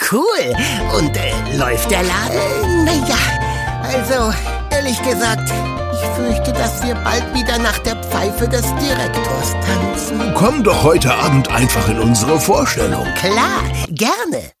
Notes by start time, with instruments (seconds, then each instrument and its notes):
0.28 mandolin F5
0.54 upright bass F1, steel-string acoustic guitar F2, five-string banjo F4, mandolin A5
0.67 five-string banjo F4
0.79 upright bass F1, steel-string acoustic guitar F3 A3 C4 F4, mandolin A3 F4 C5 A5, five-string banjo F4
0.93 five-string banjo F4, mandolin F5
1.06 upright bass G1, steel-string acoustic guitar G2, five-string banjo F4
1.19 five-string banjo C4, mandolin F5
1.31 upright bass A1, steel-string acoustic guitar A2, mandolin A3 F4 C5 A5, five-string banjo F4
1.46 five-string banjo F4, mandolin D#5
1.58 upright bass A#1, steel-string acoustic guitar A#2, five-string banjo A#3, mandolin D5
1.72 five-string banjo D4
1.84 steel-string acoustic guitar D3 A#3 D4 F4, mandolin A#3 F4 D5 A#5, five-string banjo F4
1.98 five-string banjo A#4
2.11 upright bass F1, steel-string acoustic guitar F2, five-string banjo F4
2.24 five-string banjo A#4
2.36 steel-string acoustic guitar D3 A#3 D4 F4, mandolin A#3 F4 D5 F5 A#5, five-string banjo D4
2.50 five-string banjo F4
2.63 upright bass F1, steel-string acoustic guitar F2, five-string banjo C4, mandolin A5
2.76 five-string banjo F4
2.88 steel-string acoustic guitar F3 A3 C4 F4, mandolin A3 F4 C5 A5, five-string banjo F4
3.02 five-string banjo F4, mandolin F5
3.15 upright bass C2, steel-string acoustic guitar C3, five-string banjo F4
3.28 five-string banjo F4, mandolin A5
3.41 steel-string acoustic guitar D3, mandolin A3 F4 C5 A5, five-string banjo F4
3.54 five-string banjo F4, mandolin A5
3.67 upright bass D#2, steel-string acoustic guitar D#3, five-string banjo A#3, mandolin G5
3.81 five-string banjo G4
3.93 steel-string acoustic guitar G3 A#3 D#4 G4, mandolin A#3 G4 D#5 G5, five-string banjo D#4
4.07 five-string banjo A#4
4.19 upright bass A#1, steel-string acoustic guitar A2, five-string banjo A#3
4.33 five-string banjo G4
4.45 steel-string acoustic guitar G2, mandolin A#3 G4 D#5 G5, five-string banjo D#4
4.59 five-string banjo G4
4.72 upright bass F2, steel-string acoustic guitar F2, five-string banjo C4, mandolin A5
4.86 five-string banjo F4
4.97 steel-string acoustic guitar F3 A3 C4 F4, mandolin A3 F4 C5 A5, five-string banjo F4
5.05 mandolin E5
5.11 steel-string acoustic guitar C4 F4, five-string banjo F4, mandolin F5
5.24 upright bass C2, steel-string acoustic guitar C3, five-string banjo F4
5.37 five-string banjo F4, mandolin F5
5.49 steel-string acoustic guitar F3 A3 C4 F4, mandolin A3 F4 C5 A5, five-string banjo F4
5.63 five-string banjo F4, mandolin D#5
5.76 upright bass F2, steel-string acoustic guitar F2, five-string banjo F4, mandolin D5
5.90 five-string banjo F4
6.02 steel-string acoustic guitar F3 A3 C4 F4, mandolin A3 F4 C5 A5, five-string banjo F4
6.15 steel-string acoustic guitar C4 F4, five-string banjo F4
6.29 upright bass C2, steel-string acoustic guitar C3, five-string banjo F4
6.42 five-string banjo C4
6.54 steel-string acoustic guitar D3, mandolin A3 F4 C5 F5 A5, five-string banjo F4
6.69 five-string banjo F4
6.81 upright bass D#2, steel-string acoustic guitar D#3, five-string banjo A#3, mandolin G5
6.95 five-string banjo G4, mandolin F5
7.06 steel-string acoustic guitar G3 A#3 D#4 G4, mandolin A#3 G4 D#5 G5, five-string banjo D#4
7.21 five-string banjo A#4, mandolin G5
7.33 upright bass A#1, steel-string acoustic guitar A2, five-string banjo A#3, mandolin A5
7.47 five-string banjo G4, mandolin A#5
7.58 steel-string acoustic guitar G2, mandolin A#3 G4 D#5 G5, five-string banjo D#4
7.73 five-string banjo G4, mandolin D#5
7.85 upright bass F2, steel-string acoustic guitar F2, five-string banjo C4, mandolin F5
8.10 steel-string acoustic guitar F3 A3 C4 F4, mandolin A3 F4 C5 A5, five-string banjo F4
8.25 five-string banjo F4
8.37 upright bass C2, steel-string acoustic guitar C3, five-string banjo F4
8.51 five-string banjo F4
8.63 steel-string acoustic guitar F3 A3 C4 F4, mandolin A3 F4 C5 A5, five-string banjo F4
8.76 steel-string acoustic guitar C4 F4, resonator guitar played with a steel bar D#4, five-string banjo F4, mandolin G5
8.89 upright bass A#1, steel-string acoustic guitar A#2, five-string banjo D4, resonator guitar played with a steel bar F4, mandolin A5
9.03 five-string banjo A#3
9.15 steel-string acoustic guitar D3 A#3 D4 F4, mandolin A#3 F4 D5 A#5, resonator guitar played with a steel bar F4, five-string banjo A#4
9.29 five-string banjo D4
9.41 upright bass F2, steel-string acoustic guitar F2, resonator guitar played with a steel bar F4, five-string banjo A#4, mandolin A#5
9.55 five-string banjo D4
9.67 steel-string acoustic guitar D3 A#3 D4 F4, mandolin A#3 F4 D5 A#5, resonator guitar played with a steel bar A#3, five-string banjo F4
9.81 five-string banjo A#3, resonator guitar played with a steel bar D4, mandolin F5
9.93 upright bass D#2, steel-string acoustic guitar D#3, resonator guitar played with a steel bar A#3, five-string banjo D#4, mandolin D#5
10.06 five-string banjo A#3, resonator guitar played with a steel bar A#3, mandolin D5
10.18 steel-string acoustic guitar G3 A#3 D#4 G4, mandolin A#3 G4 D#5 G5, resonator guitar played with a steel bar A#3, five-string banjo A#4
10.33 five-string banjo D#4
10.45 upright bass A#1, steel-string acoustic guitar A#2, resonator guitar played with a steel bar D#4, five-string banjo A#4, mandolin G5
10.59 five-string banjo D#4
10.70 steel-string acoustic guitar G3 A#3 D#4 G4, mandolin A#3 G4 D#5 G5, five-string banjo G4
10.85 five-string banjo A#3
10.97 upright bass D#2, steel-string acoustic guitar D#3, five-string banjo A#3
11.10 resonator guitar played with a steel bar G4, mandolin A#5
11.23 steel-string acoustic guitar G3 A#3 D#4 G4, mandolin A#3 G4 D#5 G5 C6, five-string banjo A#3, resonator guitar played with a steel bar G4
11.37 five-string banjo G4
11.49 upright bass A#1, steel-string acoustic guitar A#2, resonator guitar played with a steel bar G4, five-string banjo A#4, mandolin A#5
11.62 five-string banjo A#3, resonator guitar played with a steel bar G4, mandolin A#5
11.75 steel-string acoustic guitar G3 A#3 D#4 G4, mandolin A#3 G4 D#5 G5, five-string banjo A#4
11.88 resonator guitar played with a steel bar D#4, five-string banjo G4, mandolin G5
12.01 upright bass D#2, steel-string acoustic guitar D#3, resonator guitar played with a steel bar D#4, five-string banjo G4, mandolin G5
12.15 five-string banjo A#3
12.27 steel-string acoustic guitar G3 A#3 D#4 G4, mandolin A#3 G4 D#5 G5, resonator guitar played with a steel bar A#3, five-string banjo A#4
12.41 five-string banjo G4
12.53 upright bass D2, steel-string acoustic guitar A#2, five-string banjo A#3
12.67 five-string banjo A#4
12.79 upright bass D#2, steel-string acoustic guitar G3 A#3 D#4 G4, mandolin A#3 G4 D#5 G5, five-string banjo G4
12.92 five-string banjo A#3, resonator guitar played with a steel bar D#4, steel-string acoustic guitar D#4 G4, mandolin G5
13.04 steel-string acoustic guitar F2, upright bass F2, resonator guitar played with a steel bar F4, five-string banjo F4, mandolin A5
13.19 five-string banjo C4
13.30 steel-string acoustic guitar F3 A3 C4 F4, mandolin A3 F4 C5 A5 C6, five-string banjo F4, resonator guitar played with a steel bar A4
13.45 five-string banjo F4
13.56 upright bass C2, steel-string acoustic guitar C3, five-string banjo F4, resonator guitar played with a steel bar A4, mandolin C6
13.71 five-string banjo F4